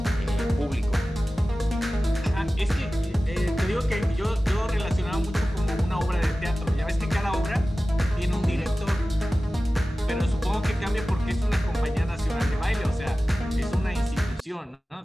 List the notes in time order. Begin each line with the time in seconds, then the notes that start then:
Already playing: G#2 D#3
0.06 G#3, kick, clap, closed hi-hat, ride, tambourine
0.17 G#1, tambourine
0.28 G#1 G#3, cross-stick, open hi-hat, tambourine
0.39 A#3, clap, closed hi-hat, tambourine
0.50 kick, closed hi-hat, ride, tambourine
0.61 G#1 G#3, tambourine
0.72 G#1, kick, open hi-hat, tambourine
0.83 G#1 G#3, closed hi-hat, tambourine
0.94 A#3, kick, cross-stick, clap, closed hi-hat, ride, tambourine
1.05 G#1, tambourine
1.16 G#1 G#3, open hi-hat, tambourine
1.27 closed hi-hat, tambourine
1.38 G#3, kick, closed hi-hat, ride, tambourine
1.49 G#1 A#3, tambourine
1.60 G#1, cross-stick, open hi-hat, tambourine
1.71 A#3, closed hi-hat, tambourine
1.82 clap, closed hi-hat, ride, tambourine
1.93 G#1 G#3, tambourine
2.04 G#1 E4, open hi-hat, tambourine
2.15 clap, closed hi-hat, tambourine
2.26 G#2 D#3 G#3, kick, closed hi-hat, ride, tambourine
2.37 G#1 E4, tambourine
2.48 G#1, kick, open hi-hat, tambourine
2.59 G#1 G#3, closed hi-hat, tambourine
2.70 kick, cross-stick, clap, closed hi-hat, ride, tambourine
2.81 G#1 G#3
2.92 G#1 E4, open hi-hat, tambourine
3.03 closed hi-hat, tambourine
3.14 G#3, kick, closed hi-hat, ride, tambourine
3.25 G#1, tambourine
3.36 G#1 G#3, cross-stick, open hi-hat, tambourine
3.48 E4, closed hi-hat, tambourine
3.58 kick, clap, closed hi-hat, ride, tambourine
3.70 G#1 G#3, tambourine
3.81 G#1, open hi-hat, tambourine
3.92 G#3, clap, closed hi-hat, tambourine
4.03 E4, kick, cross-stick, closed hi-hat, ride, tambourine
4.14 G#1, tambourine
4.25 G#1 G#3, kick, open hi-hat, tambourine
4.36 G#1, closed hi-hat, tambourine
4.47 G#3, kick, clap, closed hi-hat, ride, tambourine
4.58 G#1 E4
4.69 G#1, cross-stick, open hi-hat, tambourine
4.80 G#3, closed hi-hat, tambourine
4.91 kick, closed hi-hat, ride, tambourine
5.02 G#1 G#3, tambourine
5.13 G#1 E4, open hi-hat, tambourine
5.24 closed hi-hat, tambourine
5.35 G#3, kick, cross-stick, clap, closed hi-hat, ride, tambourine
5.46 G#1, tambourine
5.57 G#1 G#3, open hi-hat, tambourine
5.68 E4, clap, closed hi-hat, tambourine
5.79 kick, closed hi-hat, ride, tambourine
5.90 G#1 G#3, tambourine
6.01 G#1, kick, cross-stick, open hi-hat, tambourine
6.12 G#1 G#3, closed hi-hat, tambourine
6.23 E4, kick, clap, closed hi-hat, ride, tambourine
6.34 G#1
6.45 G#1 G#3, open hi-hat, tambourine
6.56 closed hi-hat, tambourine
6.67 G#3, kick, cross-stick, closed hi-hat, ride, tambourine
6.78 G#1 E4, tambourine
6.89 G#1, open hi-hat, tambourine
7.00 G#3, closed hi-hat, tambourine
7.11 kick, clap, closed hi-hat, ride, tambourine
7.23 G#1 G#3, tambourine
7.34 G#1 E4, cross-stick, open hi-hat, tambourine
7.45 clap, closed hi-hat, tambourine
7.56 G#3, kick, closed hi-hat, ride, tambourine
7.67 G#1, tambourine
7.78 G#1 G#3, kick, open hi-hat, tambourine
7.89 G#1 E4, closed hi-hat, tambourine
8.00 kick, cross-stick, clap, closed hi-hat, ride, tambourine
8.11 G#1 G#3, tambourine
8.22 G#1, open hi-hat, tambourine
8.33 G#3, closed hi-hat, tambourine
8.44 E4, kick, closed hi-hat, ride, tambourine
8.55 G#1, tambourine
8.66 G#1 G#3, cross-stick, open hi-hat, tambourine
8.77 closed hi-hat, tambourine
8.88 G#3, kick, clap, closed hi-hat, ride, tambourine
8.99 G#1 E4, tambourine
9.10 G#1, open hi-hat, tambourine
9.21 G#3, clap, closed hi-hat, tambourine
9.32 kick, closed hi-hat, ride, tambourine
9.43 G#1 G#3, tambourine
9.54 G#1 A#3, kick, open hi-hat, tambourine
9.65 G#1, closed hi-hat, tambourine
9.76 G#3, kick, cross-stick, clap, closed hi-hat, ride, tambourine
9.87 G#1
9.98 G#1 G#3, open hi-hat, tambourine
10.09 A#3, closed hi-hat, tambourine
10.20 kick, closed hi-hat, ride, tambourine
10.31 G#1 G#3, tambourine
10.42 G#1, cross-stick, open hi-hat, tambourine
10.54 G#3, closed hi-hat, tambourine
10.64 A#3, kick, clap, closed hi-hat, ride, tambourine
10.75 G#1, tambourine
10.86 G#1 G#3, open hi-hat, tambourine
10.98 clap, closed hi-hat, tambourine
11.08 G#3, kick, cross-stick, closed hi-hat, ride, tambourine
11.20 G#1 A#3, tambourine
11.31 G#1, kick, open hi-hat, tambourine
11.42 G#1 G#3, closed hi-hat, tambourine
11.53 kick, clap, closed hi-hat, ride, tambourine
11.64 G#1 G#3
11.75 G#1 A#3, cross-stick, open hi-hat, tambourine
11.86 closed hi-hat, tambourine
11.97 G#3, kick, closed hi-hat, ride, tambourine
12.08 G#1, tambourine
12.19 G#1 G#3, open hi-hat, tambourine
12.30 A#3, closed hi-hat, tambourine
12.41 kick, cross-stick, clap, closed hi-hat, ride, tambourine
12.52 G#1 G#3, tambourine
12.63 G#1, open hi-hat, tambourine
12.74 G#3, clap, closed hi-hat, tambourine
12.85 A#3, kick, closed hi-hat, ride, tambourine
12.96 G#1, tambourine
13.07 G#1 G#3, kick, cross-stick, open hi-hat, tambourine
13.18 G#1, closed hi-hat, tambourine
13.29 G#3, kick, clap, closed hi-hat, ride, tambourine
13.40 G#1 A#3
13.51 G#1, open hi-hat, tambourine
13.62 G#3, closed hi-hat, tambourine
13.73 kick, cross-stick, closed hi-hat, ride, tambourine
13.84 G#1 G#3, tambourine
13.95 G#1 A#3, open hi-hat, tambourine
14.06 closed hi-hat, tambourine
14.17 G#3, kick, clap, closed hi-hat, ride, tambourine
14.28 G#1, tambourine